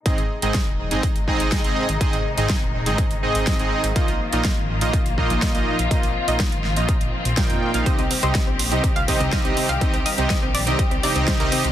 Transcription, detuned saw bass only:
X:1
M:4/4
L:1/16
Q:1/4=123
K:Ablyd
V:1 name="Detuned saw bass" clef=bass
z A,,, z A,,, z E,,,2 A,,, z A,,, z A,,, z A,,, z A,,, | z A,,, z A,,, z E,,,2 A,,, z A,,, z A,,, z A,,, z A,,, | z B,,, z B,,, z A,,,2 B,,, z B,,, z B,,, z B,,, z B,,, | z B,,, z B,,, z A,,,2 B,,, z B,,, z B,,, z F,, z B,,, |
z C,, z C,, z B,,,2 C,, z C,, z C,, z C,, z C,, | z C,, z C,, z B,,,2 C,, z C,, z C,, z C,, z C,, |]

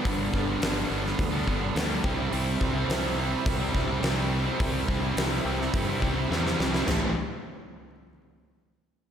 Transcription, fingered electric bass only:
X:1
M:4/4
L:1/8
Q:1/4=105
K:Am
V:1 name="Fingered electric bass" clef=bass
G,,, G,,, G,,, G,,, D,, G,,, D,, C,, | C,, C,, C,,2 C,, C,, C,,2 | C,, C,, C,, C,, G,, C,, E,, C,, | A,,, z6 z |]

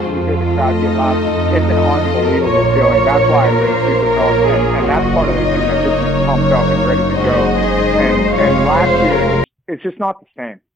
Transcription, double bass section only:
X:1
M:6/8
L:1/8
Q:3/8=51
K:Fphr
V:1 name="Double bass section" clef=bass
F,,3 F,,3 | B,,,3 B,,,3 | G,,,3 G,,,3 | G,,,3 F,,,3 |]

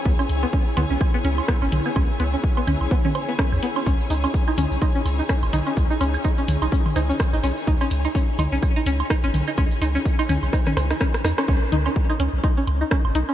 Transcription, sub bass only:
X:1
M:4/4
L:1/16
Q:"Swing 16ths" 1/4=126
K:C#m
V:1 name="Sub bass" clef=bass
C,, z C,, z3 C,, B,,, z2 C,, z2 G,,, B,,, z | C,, z C,, z3 C,, B,,, z4 z E,, z2 | C,, z C,, z3 C,, B,,, z2 C,, z2 G,,, B,,, z | C,, z C,, z3 C,, B,,, z2 C,, z2 G,,, B,,, z |
C,, z C,, z3 C,, B,,, z2 C,, z2 G,,, B,,, z | C,, z C,, z3 C,, B,,, z2 C,, z3 E,, z | C,, z C,, z3 C,, B,,, z2 C,, z2 G,,, B,,, z |]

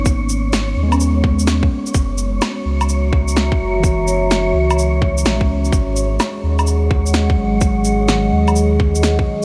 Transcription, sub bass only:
X:1
M:4/4
L:1/8
Q:"Swing 16ths" 1/4=127
K:G#m
V:1 name="Sub bass" clef=bass
G,,,3 D,,4 z | F,,,2 z C,,4 F,,,- | F,,,3 C,,3 A,,, C,, | G,,,2 z D,,4 G,,,- |
G,,,3 D,,4 z |]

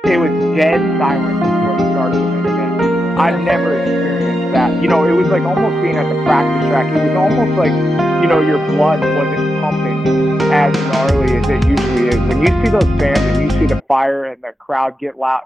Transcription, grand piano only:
X:1
M:4/4
L:1/8
Q:"Swing 16ths" 1/4=87
K:Fm
V:1 name="Grand piano"
A2 G2 F3 A | B2 d2 z2 B2 | G2 F2 E3 F | G2 c2 z2 B2 |
A2 G2 F2 e2 |]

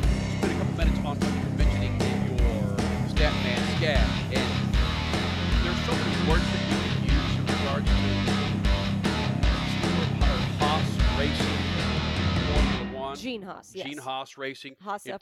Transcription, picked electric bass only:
X:1
M:4/4
L:1/8
Q:1/4=153
K:Cm
V:1 name="Picked electric bass" clef=bass
C,,,2 F,,, C,,, C,,, C,,, F,,, C,,, | G,,,2 C,,, C,,, G,,, C,,, E,,, C,,, | C,,,2 F,,, C,,, C,,, C,,, F,,, C,,, | E,,,2 F,,,2 E,,,2 C,,, F,,, |
C,,,2 F,,, C,,, C,,, C,,, F,,, C,,, | G,,,2 C,,, C,,, G,,, C,,, E,,, C,,, | C,,,2 F,,, C,,, C,,, C,,, F,,, C,,, | E,,,2 F,,,2 E,,,2 C,,, F,,, |
C,,, z6 z |]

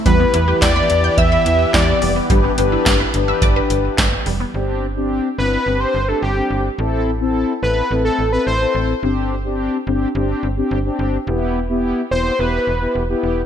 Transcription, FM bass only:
X:1
M:4/4
L:1/16
Q:1/4=107
K:G
V:1 name="FM bass" clef=bass
E,,2 E,,2 E,,2 E,,2 E,,2 E,,2 E,,2 =F,,,2 | G,,,2 G,,,2 G,,,2 G,,,2 G,,,2 G,,,2 G,,,2 =F,,,2 | G,,,4- G,,, z G,,,2 G,,,2 G,,,2 G,,,2 G,,,2 | A,,,4- A,,, z A,,,2 A,,,2 A,,,2 A,,,2 A,,,2 |
G,,,4- G,,, z G,,,2 G,,,2 G,,,2 G,,,2 G,,,2 | E,,,4- E,,, z E,,,2 E,,,2 E,,,2 E,,,2 E,,,2 |]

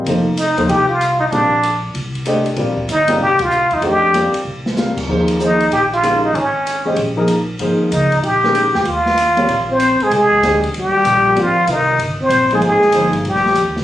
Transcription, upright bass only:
X:1
M:4/4
L:1/8
Q:"Swing" 1/4=191
K:Eblyd
V:1 name="Upright bass" clef=bass
F,,,3 E,, C,,4 | B,,,4 C,,4 | B,,,2 G,,,2 C,,3 =E,, | F,,3 z C,,4 |
E,,4 B,,,4 | _A,,,3 =E,, B,,,4 | _A,,,2 _D,,2 B,,,3 =E,, | E,,4 B,,,3 z |
[K:Ablyd] C,, z D,,2 E,,2 B,,,2 | A,,,2 C,,2 G,,,2 B,,,2 | A,,,2 G,,,2 B,,,2 (3F,, E,, C,, |]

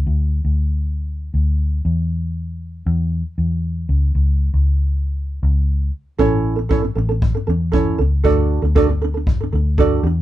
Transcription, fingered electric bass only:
X:1
M:4/4
L:1/16
Q:1/4=117
K:Dlyd
V:1 name="Fingered electric bass" clef=bass
D,,3 D,,6- D,, D,,4 E,,2- | E,,6 E,,3 z E,,4 C,,2 | C,,3 C,,6- C,, C,,4 z2 | A,,,6 A,,,3 z E,,4 C,,2 |
D,,3 D,,6- D,, D,,4 E,,2 |]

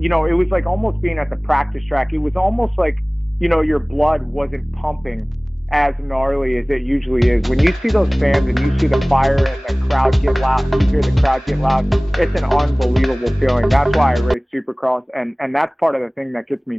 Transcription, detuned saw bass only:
X:1
M:4/4
L:1/8
Q:"Swing 16ths" 1/4=134
K:Fm
V:1 name="Detuned saw bass" clef=bass
A,,,8- | A,,,8 | E,,,8- | E,,,8 |
F,,,2 z C,,4 C,, | F,,,2 z C,,3 A,,, F,,, | C,,2 z G,,,4 G,,, | C,,2 z G,,,3 E,, C,, |]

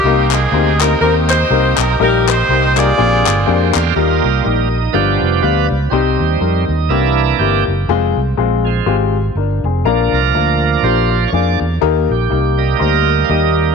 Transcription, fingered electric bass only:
X:1
M:4/4
L:1/8
Q:"Swing" 1/4=122
K:Eb
V:1 name="Fingered electric bass" clef=bass
C,,2 D,,2 E,,2 C,, _C,, | B,,,2 C,,2 B,,, G,,, F,, _F,, | E,, C,, B,,,2 G,,, F,,, D,, _D,, | C,, E,, F,, E,, C,,2 G,,, _G,,, |
F,,, C,, B,,,2 A,,,2 G,,, F,,, | B,,, C,, D,,2 B,,,2 F,, _F,, | E,, B,,, C,,2 D,,2 E,,2 |]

